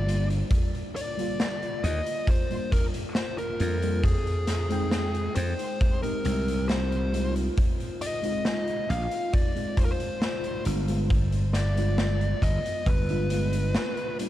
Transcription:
Already playing: G1 D5
0.06 G3 A#3 D4 F4, closed hi-hat
0.30 closed hi-hat
0.51 kick, closed hi-hat
0.75 closed hi-hat
0.96 D5, closed hi-hat
1.17 D3 G3 A#3 F4, closed hi-hat
1.40 snare, closed hi-hat
1.63 closed hi-hat
1.84 D#2 D#5, closed hi-hat
2.06 closed hi-hat
2.27 C5, kick, closed hi-hat
2.50 G3 A#3 D4 F4, closed hi-hat
2.72 A#4, kick, closed hi-hat
2.94 closed hi-hat
3.15 C5, snare, closed hi-hat
3.38 A#4, closed hi-hat
3.60 F2 G3 A#3 D4 F4, closed hi-hat
3.82 G3 A#3 D4 F4, closed hi-hat
4.04 G#4, kick, closed hi-hat
4.27 closed hi-hat
4.47 snare, closed hi-hat
4.69 G#3 C4 D#4 G5, closed hi-hat
4.91 snare, closed hi-hat
5.14 closed hi-hat
5.36 F2 C5, closed hi-hat
5.59 closed hi-hat
5.81 kick, closed hi-hat
6.03 G#3 C4 D#4 G4 A#4, closed hi-hat
6.24 C2 G#3 C4 D#4 G4, closed hi-hat
6.48 closed hi-hat
6.68 C5, snare, closed hi-hat
6.92 closed hi-hat
7.12 G#3 C4 D#4 F4, closed hi-hat
7.36 closed hi-hat
7.58 kick, closed hi-hat
7.80 closed hi-hat
8.01 D#5, closed hi-hat
8.22 G#3 C4 D#4 F4, closed hi-hat
8.45 snare, closed hi-hat
8.67 closed hi-hat
8.90 A#1 F5, closed hi-hat
9.11 closed hi-hat
9.33 D5, kick, closed hi-hat
9.55 G#3 C4 D#4 F4, closed hi-hat
9.77 C5, kick, closed hi-hat
9.85 A#4
9.92 C5
10.00 closed hi-hat
10.22 snare, closed hi-hat
10.44 closed hi-hat
10.65 G1 G#3 B3 D4 F4, closed hi-hat
10.88 G#3 B3 D4 F4, closed hi-hat
11.10 kick, closed hi-hat
11.32 closed hi-hat
11.53 D5, snare, closed hi-hat
11.75 D3 G#3 B3 F4, closed hi-hat
11.98 snare, closed hi-hat
12.21 closed hi-hat
12.42 G1 D#5, kick, closed hi-hat
12.66 closed hi-hat
12.86 G1 B4, kick, closed hi-hat
13.09 G#3 B3 D4 F4, closed hi-hat
13.30 G#3 B3 D4 F4, closed hi-hat
13.53 closed hi-hat
13.75 snare, closed hi-hat
13.97 closed hi-hat
14.19 G3 A#3 D4 F4, closed hi-hat

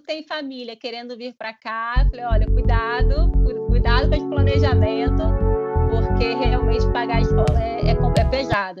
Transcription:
1.96 F#1 C#4 F#4 A4
2.30 F#1
2.48 F#1
2.65 F#1
2.99 E1
3.16 F#1
3.34 F#1
3.68 F#1
3.85 F#1
4.03 F#1
4.37 F#1
4.54 F#1
4.72 F#1
5.06 F#1
5.23 F#1
5.41 F#1
5.75 E1
5.92 F#1
6.10 F#1
6.44 F#1
6.61 F#1
6.78 F#1
7.13 F#1
7.30 F#1
7.48 E1 B3 E4 G#4, kick
7.82 E1
7.99 E1
8.16 E1, kick

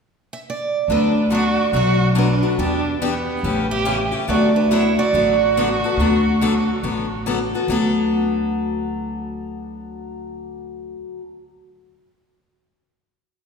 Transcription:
0.33 E5
0.50 D5
0.88 D2 D3 F#3 B3 D4 F#4 A4 B4
1.30 D3 F#3 B3 F#4 A4
1.35 D5
1.72 B1 B2 F#3 A3 D4 F#4
1.76 C#5
2.15 B2 F#3 A3 D4 F#4 B4
2.43 A3 D4 F#4
2.58 E2 E3 B3 D4 G4 A4
3.01 E3 B3 D4 G4
3.43 A1 C#3 E3 A3 C#4 G4
3.71 G4 E5
3.85 C#3 E3 A3 C#4 G4
4.12 A3 C#4 G4
4.28 D2 D3 F#3 B3 F#4 A4 D5
4.56 D4 B4
4.71 D3 F#3 B3 E4 F#4 A4 C#5
4.98 F#4 D5
5.13 A1 D3 F#3 B3 F#4 A4
5.57 D3 F#3 B3 F#4 A4
5.84 B3 F#4 A4
5.97 D2 D3 F#3 B3 F#4 A4
6.41 D3 F#3 B3 F#4 A4
6.83 A1 D3 F#3 B3 F#4 A4
7.26 D3 F#3 B3 F#4 A4
7.54 B3 F#4 A4
7.68 D2 D3 F#3 B3 F#4 A4

